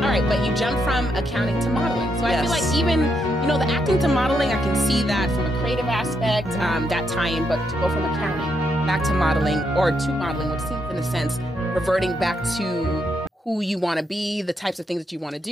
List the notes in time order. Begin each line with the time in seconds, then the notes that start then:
Already playing: G#3
0.03 B1 B2 D#3 D#4 F#4 B4 D#5
0.16 F#3
0.25 D#3 D#4 F#4
0.46 D#3 D#4 F#4 F#5
0.58 B5
0.68 B1 B2 F#3 F#4 F#5
0.80 B4
0.89 D#3 D#4 F#4
1.01 F#3
1.11 C#3 D#4 F#4
1.22 F#3
1.32 A#1 A#2 F3 A#3 C#4 F4 A#4 C#5
1.44 F3
1.54 F3 A#3 C#4 F4 A#4
1.65 C#5
1.75 F3 A#3 C#4 A#4 D#5 F#5 A#5
1.86 C#6
1.95 A#1 A#2 F3 A#3 C#4 A#4 C#5 F5 A#5
2.07 C#5
2.17 F3 A#3 C#4 F4 A#4
2.29 F3
2.38 F3 A#3 C#4 F4 A#4 B4 D#5
2.49 F3
2.59 D#2 D#3 F#3 A#3 F#4 A#4 D#5
2.71 A#3
2.80 F#3 A#3 F#4 A#4
2.92 A#4
3.02 F#3 A#3 F#4 A#4 F5 F#5 G#5
3.13 A#5
3.23 D#2 D#3 F#3 A#3 F#4 A#4 D#5 F#5
3.35 A#4
3.44 F#3 A#3 F#4 A#4
3.55 A#3
3.65 F#3 A#3 F#4 A#4 B4 D#5
3.77 A#3
3.86 C#2 C#3 G#3 C#4 F4 G#4 C#5
3.98 G#3
4.08 G#3 C#4 F4
4.19 C#5
4.29 G#3 C#4 F4 D#5 F#5 G#5
4.40 C#6
4.50 C#2 C#3 G#3 C#4 F4 C#5 F5 G#5
4.62 C#5
4.72 G#3 C#4 F4
4.84 G#3
4.94 G#3 C#4 F4
5.06 G#3
5.15 B1 B2 F#3 B3 D#4 F#4 B4 D#5
5.28 F#3
5.37 B3 D#4 F#4
5.49 D#5
5.58 B3 D#4 F#4 B5
5.70 D#6
5.80 B1 B2 B3 D#4 F#4 B5
5.91 D#5
6.02 C#3 B3 D#4 F#4
6.24 B2 B3 D#4 F#4
6.36 F#3
6.44 A#1 A#2 F4 A#4 C#5
6.66 C#4 F4 A#4 C#5
6.88 F4 A#4 C#5 D#5
7.09 A#1 A#2 F4 A#4 C#5
7.30 F4 A#4 C#5 F5
7.52 F4 A#4 B4 C#5
7.72 D#2 D#3 D#4 F#4 A#4
7.94 D#4 F#4
8.15 D#4 F#4 G#4 A#4
8.36 D#2 D#3 D#4 F#4 A#4 D#5
8.57 D#4 F#4 F#5
8.79 D#4 F#4 D#5
9.00 C#2 C#3 G#3 C#4 F4 C#5
9.21 G#3 C#4 F4
9.41 G#3 C#4 F4 G#4 F#5
9.63 C#2 C#3 G#3 C#4 F4 C#5 F5
9.84 G#3 C#4 F4 F5
10.05 G#3 C#4 F4 C#5
10.27 B1 B2 D#3 D#4 F#4 D#5
10.48 D#3 D#4 F#4
10.69 D#3 D#4 F#4 B4
10.91 B1 B2 D#3 D#4 F#4 D#5
11.12 D#3 D#4 F#4 F#5
11.34 D#3 D#4 F#4 D#5
11.54 A#1 A#2 F3 A#3 A#4 C#5
11.76 A#1 A#2 F3 F4
11.98 A#1 A#2 F3 C#5 F#5
12.19 A#1 A#2 F3 F5
12.41 A#1 A#2 F3 A#5
12.62 D#5 F5
12.83 D#2 D#3 F#3 D#5
13.04 D#2 D#3 F#3 F#4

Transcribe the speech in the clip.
All right, but you jumped from accounting to modeling. So I feel like even, you know, the acting to modeling, I can see that from a creative aspect, Mm-hmm. um, that tie in, but to go from accounting back to modeling or to modeling, which seems in a sense reverting back to who you want to be, the types of things that you want to do.